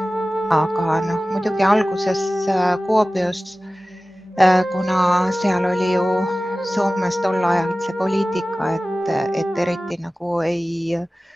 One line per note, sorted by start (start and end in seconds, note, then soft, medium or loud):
0.00 3.56 G3 soft
0.00 1.44 A4 medium
1.42 3.31 G4 medium
3.57 9.91 G3 soft
4.35 5.23 C5 medium
5.21 6.56 A#4 medium
6.57 6.66 C5 soft
6.65 8.05 A#4 medium
8.03 8.86 A4 medium
8.85 9.55 G4 medium
9.54 9.91 F4 medium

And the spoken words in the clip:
aga noh, muidugi alguses Kuopios, kuna seal oli ju Soomes tol ajal see poliitika, et, et eriti nagu ei,